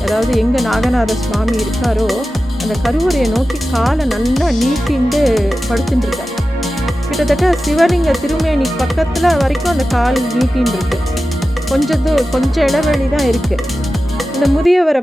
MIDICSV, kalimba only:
0, 0, Header, 1, 2, 480
1, 0, Start_track
1, 0, Key_signature, -5, "minor"
1, 0, Tempo, 504202
1, 314, Time_signature, 4, 2, 24, 8
1, 13950, End_track
2, 0, Start_track
2, 0, Title_t, "Kalimba"
2, 0, Program_c, 0, 108
2, 77, Note_on_c, 0, 61, 77
2, 200, Note_off_c, 0, 61, 0
2, 316, Note_on_c, 0, 58, 100
2, 390, Note_off_c, 0, 58, 0
2, 554, Note_on_c, 0, 53, 102
2, 678, Note_off_c, 0, 53, 0
2, 795, Note_on_c, 0, 65, 81
2, 919, Note_off_c, 0, 65, 0
2, 1035, Note_on_c, 0, 65, 105
2, 1166, Note_off_c, 0, 65, 0
2, 1274, Note_on_c, 0, 60, 81
2, 1405, Note_off_c, 0, 60, 0
2, 1516, Note_on_c, 0, 56, 76
2, 1590, Note_off_c, 0, 56, 0
2, 1754, Note_on_c, 0, 58, 83
2, 1878, Note_off_c, 0, 58, 0
2, 1996, Note_on_c, 0, 60, 74
2, 2119, Note_off_c, 0, 60, 0
2, 2238, Note_on_c, 0, 58, 100
2, 2311, Note_off_c, 0, 58, 0
2, 2474, Note_on_c, 0, 53, 100
2, 2598, Note_off_c, 0, 53, 0
2, 2717, Note_on_c, 0, 65, 80
2, 2840, Note_off_c, 0, 65, 0
2, 2955, Note_on_c, 0, 65, 99
2, 3086, Note_off_c, 0, 65, 0
2, 3195, Note_on_c, 0, 60, 84
2, 3326, Note_off_c, 0, 60, 0
2, 3434, Note_on_c, 0, 60, 105
2, 3509, Note_off_c, 0, 60, 0
2, 3675, Note_on_c, 0, 60, 84
2, 3799, Note_off_c, 0, 60, 0
2, 3916, Note_on_c, 0, 60, 100
2, 4046, Note_off_c, 0, 60, 0
2, 4155, Note_on_c, 0, 58, 99
2, 4229, Note_off_c, 0, 58, 0
2, 4396, Note_on_c, 0, 53, 99
2, 4519, Note_off_c, 0, 53, 0
2, 4634, Note_on_c, 0, 65, 84
2, 4758, Note_off_c, 0, 65, 0
2, 4773, Note_on_c, 0, 70, 81
2, 4865, Note_off_c, 0, 70, 0
2, 4873, Note_on_c, 0, 65, 98
2, 5005, Note_off_c, 0, 65, 0
2, 5115, Note_on_c, 0, 61, 83
2, 5245, Note_off_c, 0, 61, 0
2, 5355, Note_on_c, 0, 56, 77
2, 5429, Note_off_c, 0, 56, 0
2, 5594, Note_on_c, 0, 58, 85
2, 5718, Note_off_c, 0, 58, 0
2, 5837, Note_on_c, 0, 61, 78
2, 5960, Note_off_c, 0, 61, 0
2, 6075, Note_on_c, 0, 58, 99
2, 6149, Note_off_c, 0, 58, 0
2, 6316, Note_on_c, 0, 53, 100
2, 6439, Note_off_c, 0, 53, 0
2, 6556, Note_on_c, 0, 65, 85
2, 6679, Note_off_c, 0, 65, 0
2, 6693, Note_on_c, 0, 70, 78
2, 6785, Note_off_c, 0, 70, 0
2, 6795, Note_on_c, 0, 65, 98
2, 6926, Note_off_c, 0, 65, 0
2, 7035, Note_on_c, 0, 61, 81
2, 7166, Note_off_c, 0, 61, 0
2, 7275, Note_on_c, 0, 56, 78
2, 7349, Note_off_c, 0, 56, 0
2, 7515, Note_on_c, 0, 58, 88
2, 7639, Note_off_c, 0, 58, 0
2, 7756, Note_on_c, 0, 61, 80
2, 7879, Note_off_c, 0, 61, 0
2, 7995, Note_on_c, 0, 58, 104
2, 8069, Note_off_c, 0, 58, 0
2, 8234, Note_on_c, 0, 53, 98
2, 8358, Note_off_c, 0, 53, 0
2, 8473, Note_on_c, 0, 65, 82
2, 8598, Note_off_c, 0, 65, 0
2, 8611, Note_on_c, 0, 70, 79
2, 8704, Note_off_c, 0, 70, 0
2, 8714, Note_on_c, 0, 65, 103
2, 8845, Note_off_c, 0, 65, 0
2, 8953, Note_on_c, 0, 61, 85
2, 9085, Note_off_c, 0, 61, 0
2, 9193, Note_on_c, 0, 56, 81
2, 9268, Note_off_c, 0, 56, 0
2, 9433, Note_on_c, 0, 58, 86
2, 9558, Note_off_c, 0, 58, 0
2, 9673, Note_on_c, 0, 61, 79
2, 9798, Note_off_c, 0, 61, 0
2, 9912, Note_on_c, 0, 58, 100
2, 9988, Note_off_c, 0, 58, 0
2, 10152, Note_on_c, 0, 53, 104
2, 10277, Note_off_c, 0, 53, 0
2, 10392, Note_on_c, 0, 65, 84
2, 10517, Note_off_c, 0, 65, 0
2, 10530, Note_on_c, 0, 70, 80
2, 10623, Note_off_c, 0, 70, 0
2, 10632, Note_on_c, 0, 65, 104
2, 10764, Note_off_c, 0, 65, 0
2, 10873, Note_on_c, 0, 61, 86
2, 11005, Note_off_c, 0, 61, 0
2, 11115, Note_on_c, 0, 56, 78
2, 11189, Note_off_c, 0, 56, 0
2, 11354, Note_on_c, 0, 58, 84
2, 11478, Note_off_c, 0, 58, 0
2, 11835, Note_on_c, 0, 58, 99
2, 11909, Note_off_c, 0, 58, 0
2, 12074, Note_on_c, 0, 53, 102
2, 12199, Note_off_c, 0, 53, 0
2, 12314, Note_on_c, 0, 65, 83
2, 12438, Note_off_c, 0, 65, 0
2, 12453, Note_on_c, 0, 70, 78
2, 12545, Note_off_c, 0, 70, 0
2, 12556, Note_on_c, 0, 65, 102
2, 12686, Note_off_c, 0, 65, 0
2, 12796, Note_on_c, 0, 61, 83
2, 12926, Note_off_c, 0, 61, 0
2, 13036, Note_on_c, 0, 56, 79
2, 13110, Note_off_c, 0, 56, 0
2, 13275, Note_on_c, 0, 58, 84
2, 13399, Note_off_c, 0, 58, 0
2, 13516, Note_on_c, 0, 61, 76
2, 13639, Note_off_c, 0, 61, 0
2, 13950, End_track
0, 0, End_of_file